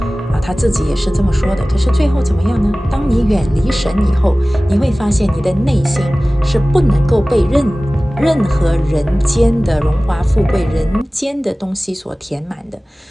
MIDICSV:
0, 0, Header, 1, 5, 480
1, 0, Start_track
1, 0, Tempo, 566038
1, 254, Time_signature, 4, 2, 24, 8
1, 9339, End_track
2, 0, Start_track
2, 0, Title_t, "Ambient pad"
2, 0, Program_c, 0, 92
2, 0, Note_on_c, 0, 58, 84
2, 0, Note_on_c, 0, 65, 74
2, 0, Note_on_c, 0, 68, 77
2, 0, Note_on_c, 0, 73, 93
2, 220, Note_off_c, 0, 58, 0
2, 220, Note_off_c, 0, 73, 0
2, 255, Note_on_c, 0, 53, 83
2, 255, Note_on_c, 0, 67, 76
2, 4060, Note_off_c, 0, 68, 0
2, 4061, Note_off_c, 0, 53, 0
2, 4061, Note_off_c, 0, 67, 0
2, 4094, Note_on_c, 0, 49, 82
2, 4094, Note_on_c, 0, 61, 76
2, 4094, Note_on_c, 0, 72, 90
2, 7900, Note_off_c, 0, 49, 0
2, 7900, Note_off_c, 0, 61, 0
2, 7900, Note_off_c, 0, 65, 0
2, 7900, Note_off_c, 0, 72, 0
2, 7935, Note_on_c, 0, 57, 82
2, 7935, Note_on_c, 0, 69, 76
2, 7935, Note_on_c, 0, 73, 75
2, 7935, Note_on_c, 0, 76, 91
2, 9339, Note_off_c, 0, 57, 0
2, 9339, Note_off_c, 0, 69, 0
2, 9339, Note_off_c, 0, 73, 0
2, 9339, Note_off_c, 0, 76, 0
2, 9339, End_track
3, 0, Start_track
3, 0, Title_t, "FM bass"
3, 0, Program_c, 1, 39
3, 14, Note_on_c, 1, 46, 79
3, 204, Note_off_c, 1, 46, 0
3, 254, Note_on_c, 1, 29, 96
3, 363, Note_off_c, 1, 29, 0
3, 494, Note_on_c, 1, 27, 84
3, 603, Note_off_c, 1, 27, 0
3, 643, Note_on_c, 1, 29, 85
3, 934, Note_off_c, 1, 29, 0
3, 974, Note_on_c, 1, 29, 81
3, 1414, Note_off_c, 1, 29, 0
3, 1454, Note_on_c, 1, 36, 103
3, 1934, Note_on_c, 1, 41, 80
3, 1947, Note_off_c, 1, 36, 0
3, 2125, Note_off_c, 1, 41, 0
3, 2174, Note_on_c, 1, 29, 98
3, 2283, Note_off_c, 1, 29, 0
3, 2414, Note_on_c, 1, 27, 85
3, 2523, Note_off_c, 1, 27, 0
3, 2563, Note_on_c, 1, 29, 84
3, 2855, Note_off_c, 1, 29, 0
3, 2894, Note_on_c, 1, 29, 82
3, 3334, Note_off_c, 1, 29, 0
3, 3374, Note_on_c, 1, 36, 102
3, 3854, Note_on_c, 1, 41, 80
3, 3867, Note_off_c, 1, 36, 0
3, 4045, Note_off_c, 1, 41, 0
3, 4094, Note_on_c, 1, 37, 96
3, 4203, Note_off_c, 1, 37, 0
3, 4334, Note_on_c, 1, 32, 84
3, 4443, Note_off_c, 1, 32, 0
3, 4483, Note_on_c, 1, 37, 84
3, 4775, Note_off_c, 1, 37, 0
3, 4814, Note_on_c, 1, 37, 81
3, 5254, Note_off_c, 1, 37, 0
3, 5294, Note_on_c, 1, 32, 103
3, 5734, Note_off_c, 1, 32, 0
3, 5774, Note_on_c, 1, 32, 76
3, 5965, Note_off_c, 1, 32, 0
3, 6014, Note_on_c, 1, 37, 97
3, 6123, Note_off_c, 1, 37, 0
3, 6254, Note_on_c, 1, 32, 83
3, 6363, Note_off_c, 1, 32, 0
3, 6403, Note_on_c, 1, 37, 85
3, 6695, Note_off_c, 1, 37, 0
3, 6734, Note_on_c, 1, 37, 82
3, 7175, Note_off_c, 1, 37, 0
3, 7214, Note_on_c, 1, 32, 105
3, 7654, Note_off_c, 1, 32, 0
3, 7695, Note_on_c, 1, 32, 79
3, 7885, Note_off_c, 1, 32, 0
3, 7934, Note_on_c, 1, 33, 99
3, 8043, Note_off_c, 1, 33, 0
3, 8174, Note_on_c, 1, 28, 82
3, 8283, Note_off_c, 1, 28, 0
3, 8323, Note_on_c, 1, 33, 84
3, 8615, Note_off_c, 1, 33, 0
3, 8655, Note_on_c, 1, 33, 81
3, 9095, Note_off_c, 1, 33, 0
3, 9134, Note_on_c, 1, 28, 103
3, 9339, Note_off_c, 1, 28, 0
3, 9339, End_track
4, 0, Start_track
4, 0, Title_t, "Percussion blips"
4, 14, Note_on_c, 9, 60, 62
4, 99, Note_off_c, 9, 60, 0
4, 163, Note_on_c, 9, 60, 36
4, 247, Note_off_c, 9, 60, 0
4, 643, Note_on_c, 9, 60, 50
4, 728, Note_off_c, 9, 60, 0
4, 1363, Note_on_c, 9, 60, 36
4, 1448, Note_off_c, 9, 60, 0
4, 1603, Note_on_c, 9, 60, 52
4, 1688, Note_off_c, 9, 60, 0
4, 2083, Note_on_c, 9, 60, 35
4, 2168, Note_off_c, 9, 60, 0
4, 2324, Note_on_c, 9, 60, 58
4, 2408, Note_off_c, 9, 60, 0
4, 2489, Note_on_c, 9, 60, 50
4, 2574, Note_off_c, 9, 60, 0
4, 3283, Note_on_c, 9, 60, 35
4, 3368, Note_off_c, 9, 60, 0
4, 3374, Note_on_c, 9, 60, 50
4, 3459, Note_off_c, 9, 60, 0
4, 3854, Note_on_c, 9, 60, 59
4, 3939, Note_off_c, 9, 60, 0
4, 4003, Note_on_c, 9, 60, 36
4, 4088, Note_off_c, 9, 60, 0
4, 4483, Note_on_c, 9, 60, 49
4, 4568, Note_off_c, 9, 60, 0
4, 4963, Note_on_c, 9, 56, 93
4, 5048, Note_off_c, 9, 56, 0
4, 5203, Note_on_c, 9, 60, 35
4, 5288, Note_off_c, 9, 60, 0
4, 5444, Note_on_c, 9, 60, 50
4, 5528, Note_off_c, 9, 60, 0
4, 5848, Note_on_c, 9, 60, 34
4, 5933, Note_off_c, 9, 60, 0
4, 6163, Note_on_c, 9, 60, 60
4, 6248, Note_off_c, 9, 60, 0
4, 6403, Note_on_c, 9, 60, 51
4, 6488, Note_off_c, 9, 60, 0
4, 6929, Note_on_c, 9, 56, 95
4, 7014, Note_off_c, 9, 56, 0
4, 7123, Note_on_c, 9, 60, 36
4, 7208, Note_off_c, 9, 60, 0
4, 7214, Note_on_c, 9, 60, 52
4, 7299, Note_off_c, 9, 60, 0
4, 7694, Note_on_c, 9, 60, 60
4, 7779, Note_off_c, 9, 60, 0
4, 7844, Note_on_c, 9, 60, 36
4, 7928, Note_off_c, 9, 60, 0
4, 8324, Note_on_c, 9, 60, 55
4, 8409, Note_off_c, 9, 60, 0
4, 8804, Note_on_c, 9, 56, 43
4, 8865, Note_off_c, 9, 56, 0
4, 8865, Note_on_c, 9, 56, 58
4, 8945, Note_off_c, 9, 56, 0
4, 8945, Note_on_c, 9, 56, 74
4, 9029, Note_off_c, 9, 56, 0
4, 9283, Note_on_c, 9, 60, 54
4, 9339, Note_off_c, 9, 60, 0
4, 9339, End_track
5, 0, Start_track
5, 0, Title_t, "Drums"
5, 14, Note_on_c, 9, 42, 66
5, 99, Note_off_c, 9, 42, 0
5, 163, Note_on_c, 9, 42, 41
5, 247, Note_off_c, 9, 42, 0
5, 254, Note_on_c, 9, 36, 104
5, 339, Note_off_c, 9, 36, 0
5, 403, Note_on_c, 9, 42, 93
5, 488, Note_off_c, 9, 42, 0
5, 494, Note_on_c, 9, 36, 113
5, 494, Note_on_c, 9, 42, 67
5, 579, Note_off_c, 9, 36, 0
5, 579, Note_off_c, 9, 42, 0
5, 643, Note_on_c, 9, 36, 86
5, 643, Note_on_c, 9, 42, 40
5, 728, Note_off_c, 9, 36, 0
5, 728, Note_off_c, 9, 42, 0
5, 734, Note_on_c, 9, 42, 93
5, 819, Note_off_c, 9, 42, 0
5, 974, Note_on_c, 9, 36, 104
5, 974, Note_on_c, 9, 42, 66
5, 1054, Note_off_c, 9, 36, 0
5, 1054, Note_on_c, 9, 36, 85
5, 1059, Note_off_c, 9, 42, 0
5, 1123, Note_on_c, 9, 42, 39
5, 1134, Note_off_c, 9, 36, 0
5, 1134, Note_on_c, 9, 36, 70
5, 1208, Note_off_c, 9, 42, 0
5, 1214, Note_on_c, 9, 37, 123
5, 1214, Note_on_c, 9, 42, 93
5, 1219, Note_off_c, 9, 36, 0
5, 1299, Note_off_c, 9, 37, 0
5, 1299, Note_off_c, 9, 42, 0
5, 1363, Note_on_c, 9, 36, 119
5, 1363, Note_on_c, 9, 42, 39
5, 1448, Note_off_c, 9, 36, 0
5, 1448, Note_off_c, 9, 42, 0
5, 1603, Note_on_c, 9, 42, 40
5, 1688, Note_off_c, 9, 42, 0
5, 1694, Note_on_c, 9, 42, 93
5, 1779, Note_off_c, 9, 42, 0
5, 1843, Note_on_c, 9, 42, 39
5, 1854, Note_off_c, 9, 42, 0
5, 1854, Note_on_c, 9, 42, 26
5, 1858, Note_off_c, 9, 42, 0
5, 1858, Note_on_c, 9, 42, 33
5, 1889, Note_off_c, 9, 42, 0
5, 1889, Note_on_c, 9, 42, 22
5, 1904, Note_off_c, 9, 42, 0
5, 1904, Note_on_c, 9, 42, 17
5, 1919, Note_off_c, 9, 42, 0
5, 1919, Note_on_c, 9, 42, 14
5, 1934, Note_off_c, 9, 42, 0
5, 1934, Note_on_c, 9, 42, 64
5, 2019, Note_off_c, 9, 42, 0
5, 2083, Note_on_c, 9, 42, 40
5, 2168, Note_off_c, 9, 42, 0
5, 2174, Note_on_c, 9, 36, 106
5, 2175, Note_on_c, 9, 42, 90
5, 2259, Note_off_c, 9, 36, 0
5, 2259, Note_off_c, 9, 42, 0
5, 2324, Note_on_c, 9, 42, 37
5, 2408, Note_off_c, 9, 42, 0
5, 2414, Note_on_c, 9, 36, 108
5, 2415, Note_on_c, 9, 42, 68
5, 2499, Note_off_c, 9, 36, 0
5, 2499, Note_off_c, 9, 42, 0
5, 2563, Note_on_c, 9, 36, 37
5, 2563, Note_on_c, 9, 42, 38
5, 2609, Note_off_c, 9, 36, 0
5, 2609, Note_on_c, 9, 36, 47
5, 2648, Note_off_c, 9, 42, 0
5, 2654, Note_off_c, 9, 36, 0
5, 2654, Note_on_c, 9, 36, 59
5, 2654, Note_on_c, 9, 42, 91
5, 2728, Note_off_c, 9, 36, 0
5, 2728, Note_on_c, 9, 36, 68
5, 2739, Note_off_c, 9, 42, 0
5, 2803, Note_on_c, 9, 42, 38
5, 2813, Note_off_c, 9, 36, 0
5, 2888, Note_off_c, 9, 42, 0
5, 2894, Note_on_c, 9, 36, 103
5, 2894, Note_on_c, 9, 42, 64
5, 2944, Note_off_c, 9, 36, 0
5, 2944, Note_on_c, 9, 36, 84
5, 2974, Note_off_c, 9, 36, 0
5, 2974, Note_on_c, 9, 36, 70
5, 2979, Note_off_c, 9, 42, 0
5, 3043, Note_off_c, 9, 36, 0
5, 3043, Note_on_c, 9, 36, 59
5, 3043, Note_on_c, 9, 42, 38
5, 3054, Note_off_c, 9, 36, 0
5, 3054, Note_on_c, 9, 36, 48
5, 3104, Note_off_c, 9, 36, 0
5, 3104, Note_on_c, 9, 36, 38
5, 3128, Note_off_c, 9, 42, 0
5, 3134, Note_on_c, 9, 37, 119
5, 3134, Note_on_c, 9, 42, 88
5, 3188, Note_off_c, 9, 36, 0
5, 3219, Note_off_c, 9, 37, 0
5, 3219, Note_off_c, 9, 42, 0
5, 3283, Note_on_c, 9, 42, 38
5, 3368, Note_off_c, 9, 42, 0
5, 3523, Note_on_c, 9, 42, 38
5, 3608, Note_off_c, 9, 42, 0
5, 3614, Note_on_c, 9, 42, 90
5, 3699, Note_off_c, 9, 42, 0
5, 3763, Note_on_c, 9, 42, 39
5, 3848, Note_off_c, 9, 42, 0
5, 3854, Note_on_c, 9, 42, 64
5, 3939, Note_off_c, 9, 42, 0
5, 4003, Note_on_c, 9, 42, 38
5, 4088, Note_off_c, 9, 42, 0
5, 4094, Note_on_c, 9, 36, 103
5, 4094, Note_on_c, 9, 42, 84
5, 4179, Note_off_c, 9, 36, 0
5, 4179, Note_off_c, 9, 42, 0
5, 4243, Note_on_c, 9, 42, 36
5, 4328, Note_off_c, 9, 42, 0
5, 4334, Note_on_c, 9, 36, 106
5, 4334, Note_on_c, 9, 42, 29
5, 4384, Note_off_c, 9, 42, 0
5, 4384, Note_on_c, 9, 42, 39
5, 4414, Note_off_c, 9, 42, 0
5, 4414, Note_on_c, 9, 42, 50
5, 4419, Note_off_c, 9, 36, 0
5, 4483, Note_off_c, 9, 42, 0
5, 4483, Note_on_c, 9, 36, 80
5, 4483, Note_on_c, 9, 42, 37
5, 4568, Note_off_c, 9, 36, 0
5, 4568, Note_off_c, 9, 42, 0
5, 4575, Note_on_c, 9, 42, 89
5, 4659, Note_off_c, 9, 42, 0
5, 4723, Note_on_c, 9, 42, 38
5, 4808, Note_off_c, 9, 42, 0
5, 4814, Note_on_c, 9, 36, 104
5, 4815, Note_on_c, 9, 42, 60
5, 4899, Note_off_c, 9, 36, 0
5, 4899, Note_off_c, 9, 42, 0
5, 4963, Note_on_c, 9, 42, 37
5, 5048, Note_off_c, 9, 42, 0
5, 5055, Note_on_c, 9, 37, 114
5, 5055, Note_on_c, 9, 42, 89
5, 5139, Note_off_c, 9, 37, 0
5, 5139, Note_off_c, 9, 42, 0
5, 5203, Note_on_c, 9, 36, 113
5, 5203, Note_on_c, 9, 42, 38
5, 5288, Note_off_c, 9, 36, 0
5, 5288, Note_off_c, 9, 42, 0
5, 5444, Note_on_c, 9, 42, 37
5, 5528, Note_off_c, 9, 42, 0
5, 5534, Note_on_c, 9, 42, 89
5, 5619, Note_off_c, 9, 42, 0
5, 5683, Note_on_c, 9, 42, 37
5, 5768, Note_off_c, 9, 42, 0
5, 5774, Note_on_c, 9, 42, 60
5, 5859, Note_off_c, 9, 42, 0
5, 5923, Note_on_c, 9, 42, 38
5, 6008, Note_off_c, 9, 42, 0
5, 6014, Note_on_c, 9, 36, 98
5, 6014, Note_on_c, 9, 42, 85
5, 6099, Note_off_c, 9, 36, 0
5, 6099, Note_off_c, 9, 42, 0
5, 6163, Note_on_c, 9, 42, 37
5, 6248, Note_off_c, 9, 42, 0
5, 6254, Note_on_c, 9, 36, 101
5, 6255, Note_on_c, 9, 42, 64
5, 6339, Note_off_c, 9, 36, 0
5, 6339, Note_off_c, 9, 42, 0
5, 6403, Note_on_c, 9, 36, 78
5, 6403, Note_on_c, 9, 42, 38
5, 6488, Note_off_c, 9, 36, 0
5, 6488, Note_off_c, 9, 42, 0
5, 6643, Note_on_c, 9, 42, 37
5, 6728, Note_off_c, 9, 42, 0
5, 6734, Note_on_c, 9, 36, 103
5, 6735, Note_on_c, 9, 42, 62
5, 6819, Note_off_c, 9, 36, 0
5, 6819, Note_off_c, 9, 42, 0
5, 6883, Note_on_c, 9, 42, 37
5, 6968, Note_off_c, 9, 42, 0
5, 6975, Note_on_c, 9, 37, 114
5, 6975, Note_on_c, 9, 42, 86
5, 7059, Note_off_c, 9, 37, 0
5, 7059, Note_off_c, 9, 42, 0
5, 7123, Note_on_c, 9, 42, 38
5, 7208, Note_off_c, 9, 42, 0
5, 7363, Note_on_c, 9, 42, 38
5, 7448, Note_off_c, 9, 42, 0
5, 7454, Note_on_c, 9, 42, 87
5, 7539, Note_off_c, 9, 42, 0
5, 7603, Note_on_c, 9, 42, 38
5, 7688, Note_off_c, 9, 42, 0
5, 7694, Note_on_c, 9, 42, 62
5, 7779, Note_off_c, 9, 42, 0
5, 7844, Note_on_c, 9, 42, 38
5, 7928, Note_off_c, 9, 42, 0
5, 7934, Note_on_c, 9, 36, 97
5, 7935, Note_on_c, 9, 42, 88
5, 8019, Note_off_c, 9, 36, 0
5, 8020, Note_off_c, 9, 42, 0
5, 8084, Note_on_c, 9, 42, 38
5, 8169, Note_off_c, 9, 42, 0
5, 8174, Note_on_c, 9, 36, 102
5, 8175, Note_on_c, 9, 42, 66
5, 8259, Note_off_c, 9, 36, 0
5, 8260, Note_off_c, 9, 42, 0
5, 8323, Note_on_c, 9, 36, 78
5, 8324, Note_on_c, 9, 42, 38
5, 8408, Note_off_c, 9, 36, 0
5, 8409, Note_off_c, 9, 42, 0
5, 8415, Note_on_c, 9, 42, 91
5, 8500, Note_off_c, 9, 42, 0
5, 8564, Note_on_c, 9, 42, 39
5, 8609, Note_off_c, 9, 42, 0
5, 8609, Note_on_c, 9, 42, 65
5, 8654, Note_on_c, 9, 36, 45
5, 8694, Note_off_c, 9, 42, 0
5, 8704, Note_off_c, 9, 36, 0
5, 8704, Note_on_c, 9, 36, 54
5, 8734, Note_off_c, 9, 36, 0
5, 8734, Note_on_c, 9, 36, 62
5, 8803, Note_off_c, 9, 36, 0
5, 8803, Note_on_c, 9, 36, 69
5, 8804, Note_on_c, 9, 42, 38
5, 8814, Note_off_c, 9, 36, 0
5, 8814, Note_on_c, 9, 36, 81
5, 8864, Note_off_c, 9, 36, 0
5, 8864, Note_on_c, 9, 36, 87
5, 8889, Note_off_c, 9, 42, 0
5, 8895, Note_on_c, 9, 37, 111
5, 8895, Note_on_c, 9, 42, 91
5, 8949, Note_off_c, 9, 36, 0
5, 8980, Note_off_c, 9, 37, 0
5, 8980, Note_off_c, 9, 42, 0
5, 9043, Note_on_c, 9, 36, 108
5, 9044, Note_on_c, 9, 42, 38
5, 9055, Note_off_c, 9, 42, 0
5, 9055, Note_on_c, 9, 42, 30
5, 9104, Note_off_c, 9, 42, 0
5, 9104, Note_on_c, 9, 42, 25
5, 9128, Note_off_c, 9, 36, 0
5, 9189, Note_off_c, 9, 42, 0
5, 9283, Note_on_c, 9, 42, 38
5, 9339, Note_off_c, 9, 42, 0
5, 9339, End_track
0, 0, End_of_file